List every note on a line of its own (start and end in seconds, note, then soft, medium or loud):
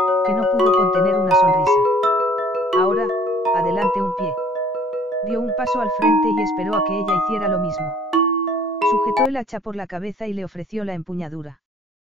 0.00 0.58 F#4 medium
0.00 0.08 C#5 soft
0.00 0.18 F#5 soft
0.00 1.31 A#5 loud
0.00 0.59 D#6 medium
0.08 0.35 C#5 soft
0.25 0.53 F#5 medium
0.43 0.70 C#5 medium
0.59 1.63 F#4 medium
0.59 0.66 C#6 medium
0.66 0.73 D#6 medium
0.74 1.05 F#5 soft
0.74 1.30 C#6 medium
0.95 1.23 C#5 medium
1.13 1.41 F#5 soft
1.31 1.59 C#5 soft
1.31 1.67 A#5 loud
1.48 1.66 F#5 soft
1.67 2.71 G#4 medium
1.67 2.03 B5 loud
1.85 2.14 B4 soft
2.03 2.31 E5 soft
2.03 2.74 E6 medium
2.20 2.49 B4 soft
2.38 2.67 E5 soft
2.55 2.73 B4 soft
2.73 3.79 F#4 medium
2.73 3.45 C#6 medium
2.91 3.20 A#4 soft
3.09 3.38 E5 soft
3.27 3.56 A#4 soft
3.45 3.75 E5 soft
3.45 3.82 A#5 medium
3.64 3.82 A#4 soft
3.81 3.99 B4 soft
3.81 5.66 B5 medium
4.00 4.30 B4 soft
4.19 4.48 D#5 soft
4.38 4.67 B4 soft
4.55 4.85 D#5 soft
4.75 4.92 B4 soft
4.93 5.29 B4 soft
5.12 5.41 D#5 soft
5.30 5.59 B4 soft
5.48 5.77 D#5 soft
5.67 5.95 B4 soft
5.67 6.02 B5 medium
5.85 6.02 D#5 soft
6.02 8.08 D#4 medium
6.02 6.72 A#5 medium
6.38 6.94 F#5 soft
6.73 7.29 D#5 soft
6.73 7.08 C#6 medium
7.08 7.64 F#5 soft
7.08 8.13 D#6 medium
7.43 7.99 D#5 soft
7.78 8.12 F#5 soft
8.13 9.26 E4 medium
8.13 8.82 C#6 medium
8.47 9.03 E5 soft
8.81 9.26 G#4 soft
8.81 9.16 B5 medium
9.17 9.26 E5 soft
9.17 9.26 G#5 medium